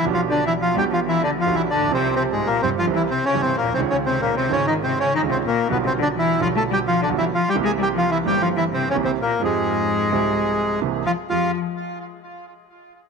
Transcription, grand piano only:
X:1
M:4/4
L:1/16
Q:1/4=128
K:Fm
V:1 name="Grand piano" clef=bass
[=B,,,=B,,F,=B,=DG]6 [B,,,B,,F,B,DG]6 [B,,,B,,F,B,DG]2 z/2 =A,,,/2 _B,,,/2 =B,,,/2 | [C,,C,F,G,CG]6 [G,,,G,,F,G,CG]2 [C,,C,=E,G,CG]2 z2 [G,,,G,,E,G,CG]2 z/2 B,,,/2 =B,,,/2 C,,/2 | [D,,D,E,A,DF]6 [A,,,A,,E,A,DF]6 [D,,D,E,A,DF]2 z2 | [=B,,,=B,,=D,G,=B,F]6 [B,,,B,,D,G,B,F]6 [B,,,B,,D,G,B,F]2 z2 |
[C,,C,=E,B,CG]6 [G,,,G,,E,B,CG]6 [C,,C,E,B,CG]2 z2 | [F,,F,A,CG]6 [C,,C,F,A,CG]6 [C,,C,=E,B,CG]2 z2 | [F,,A,FG]2 z12 z2 |]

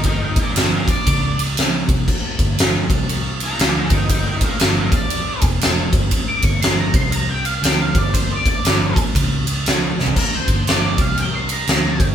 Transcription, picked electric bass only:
X:1
M:4/4
L:1/8
Q:"Swing" 1/4=119
K:Gm
V:1 name="Picked electric bass" clef=bass
G,,, B,,, G,,, B,,, ^C,,3 =C,, | z G,,,2 C,,3 D,, G,,,- | G,,, B,,, G,,, B,,,2 F,,,2 G,,, | z G,,,2 C,,3 D,, G,,,- |
G,,, B,,, G,,, B,,, ^C,,3 =C,, | z G,,,2 C,,3 D,, G,,, |]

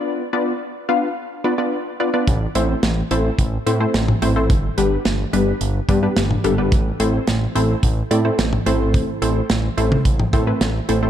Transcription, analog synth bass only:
X:1
M:4/4
L:1/8
Q:1/4=108
K:Am
V:1 name="Analog synth bass" clef=bass
z8 | A,,, A,,, A,,, A,,, A,,, A,, A,,, A,,, | G,,, G,,, G,,, G,,, G,,, G,, G,,, G,,, | A,,, A,,, A,,, A,,, A,,, A,, A,,, A,,,- |
A,,, A,,, A,,, A,,, A,,, A,, A,,, A,,, |]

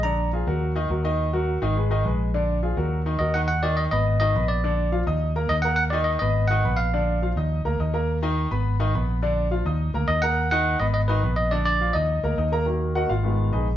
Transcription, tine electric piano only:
X:1
M:4/4
L:1/8
Q:1/4=209
K:Ebm
V:1 name="Tine electric piano"
b2 z6 | z8 | z6 e g | g =d e e2 e2 d- |
=d3 z3 e g | g =d e e2 g2 f- | f3 z4 z | z8 |
z6 e g- | g g2 e e c2 e | =d d2 e4 z | z8 |]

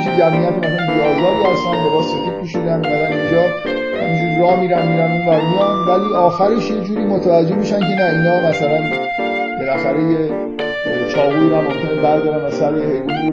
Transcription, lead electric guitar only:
X:1
M:4/4
L:1/16
Q:"Swing 16ths" 1/4=108
K:Gdor
V:1 name="Lead electric guitar"
g2 z2 d f2 g b2 c'2 b4 | z4 f2 d4 c2 f4- | f2 f4 b2 d'8- | d'4 z4 f g4 f3 |
f8 z4 d4 | B G3 B8 z2 g2 |]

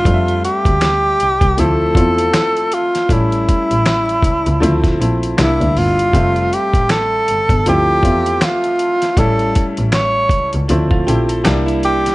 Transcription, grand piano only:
X:1
M:4/4
L:1/8
Q:"Swing 16ths" 1/4=79
K:F
V:1 name="Grand piano"
[G,A,CDe]3 z [F,A,CE] [A,CEF]2 z | [G,A,^CE]3 z [F,A,=CE] [F,A,CE] [G,B,DE]2 | [G,A,Ce]3 z [F,A,CE] [A,CFe]2 z | [G,A,^CE]3 z [F,A,=CE] [F,A,CE] [G,B,DE]2 |]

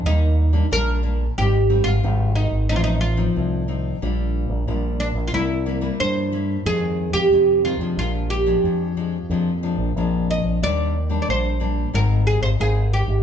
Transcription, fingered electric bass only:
X:1
M:4/4
L:1/16
Q:1/4=91
K:Eb
V:1 name="Fingered electric bass" clef=bass
E,,4 B,,,4 A,,,3 A,,, A,,,3 A,,, | =A,,,4 C,,4 B,,,3 B,,, B,,,3 B,,, | C,,4 G,,4 F,,3 F,, F,,3 F,, | B,,,4 F,,4 F,,3 B,,, B,,,3 B,,, |
E,,4 B,,,4 A,,,3 A,,, A,,,3 A,,, |]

